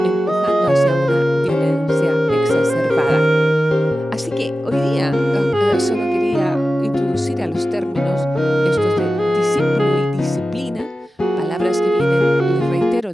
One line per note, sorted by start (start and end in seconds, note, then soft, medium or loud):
0.00 0.65 F#3 medium
0.00 0.44 A#3 medium
0.00 0.30 F#4 medium
0.00 0.44 G#4 medium
0.29 0.70 D#5 medium
0.47 1.04 A#3 medium
0.47 1.05 F4 medium
0.47 1.05 G#4 medium
0.67 1.46 C#3 medium
0.67 0.89 C#5 loud
0.87 1.10 C5 medium
1.07 1.45 A#3 medium
1.07 1.45 F4 medium
1.07 1.45 G#4 medium
1.07 1.50 A#4 medium
1.48 2.27 D#3 medium
1.48 1.74 C#4 soft
1.48 1.88 C#4 medium
1.48 1.74 G4 medium
1.48 1.75 C5 medium
1.88 2.46 C#4 medium
1.88 2.46 G4 medium
1.88 2.31 A#4 medium
1.88 2.46 C5 medium
2.29 3.08 A#2 medium
2.29 2.52 G#4 loud
2.50 2.86 C#4 medium
2.50 2.87 G4 medium
2.50 2.71 A#4 medium
2.50 2.87 C5 medium
2.70 2.92 C5 medium
2.90 3.07 C#4 medium
2.90 3.07 G4 medium
2.90 4.31 A#4 loud
2.90 3.07 C5 medium
3.10 3.88 D#3 medium
3.10 3.50 C#4 soft
3.10 3.50 G4 medium
3.10 3.50 C5 medium
3.70 4.28 C#4 medium
3.70 4.28 G4 medium
3.70 4.28 C5 medium
3.91 4.69 A#2 medium
4.31 4.68 C#4 soft
4.31 4.68 G4 soft
4.31 4.69 C5 soft
4.71 5.50 C#3 medium
4.71 5.09 G#3 medium
4.71 5.09 C#4 medium
4.71 5.09 F4 medium
5.12 5.52 G#3 soft
5.12 5.52 C4 medium
5.12 5.53 F4 medium
5.12 5.55 A#4 medium
5.52 6.31 G#2 medium
5.52 5.75 G#4 loud
5.72 6.30 G#3 medium
5.72 6.30 C4 medium
5.72 6.30 F4 medium
5.72 5.96 F#4 medium
5.94 6.34 F4 medium
6.33 7.12 C#3 medium
6.33 6.90 G#3 medium
6.33 6.57 D#4 medium
6.33 6.91 F4 medium
6.55 6.95 C#4 medium
6.94 7.51 G#3 medium
6.94 7.51 C4 medium
6.94 7.51 F4 medium
7.14 7.93 G#2 medium
7.55 7.92 G#3 soft
7.55 7.92 C4 medium
7.55 7.92 F4 medium
7.95 8.74 C#3 medium
7.95 8.21 F3 medium
7.95 8.21 B3 medium
7.95 8.38 C#4 medium
7.95 8.21 D#4 medium
8.37 8.93 F3 medium
8.37 8.94 B3 medium
8.37 8.94 D#4 medium
8.37 8.79 A#4 medium
8.77 9.55 G#2 medium
8.77 9.00 G#4 loud
8.96 9.54 F3 medium
8.96 9.54 B3 medium
8.96 9.54 D#4 medium
8.96 9.20 F#4 medium
9.19 9.61 G#4 medium
9.57 10.36 C#3 medium
9.57 9.97 F3 medium
9.57 9.97 B3 soft
9.57 9.98 D#4 medium
9.57 9.78 A#4 medium
9.79 10.16 G#4 medium
10.18 10.75 F3 medium
10.18 10.75 B3 medium
10.18 10.75 D#4 medium
10.38 10.76 G#2 medium
10.79 11.04 B3 medium
10.79 11.04 F#4 soft
10.79 11.05 A4 medium
11.19 11.98 F#3 medium
11.19 11.45 A#3 soft
11.19 11.45 F4 soft
11.19 11.62 F#4 medium
11.19 11.45 G#4 soft
11.59 11.99 A#3 medium
11.59 11.99 F4 soft
11.59 12.00 G#4 medium
11.59 12.02 G#4 medium
11.99 12.78 C#3 medium
11.99 12.42 A#4 loud
12.20 12.57 A#3 medium
12.20 12.57 F4 medium
12.20 12.57 G#4 medium
12.40 12.62 F#4 medium
12.60 12.77 A#3 medium
12.60 12.77 F4 medium
12.60 13.00 F4 medium
12.60 12.77 G#4 medium
12.80 13.00 F#3 medium
12.80 13.00 A#3 medium
12.80 13.00 F4 soft
12.80 13.00 G#4 medium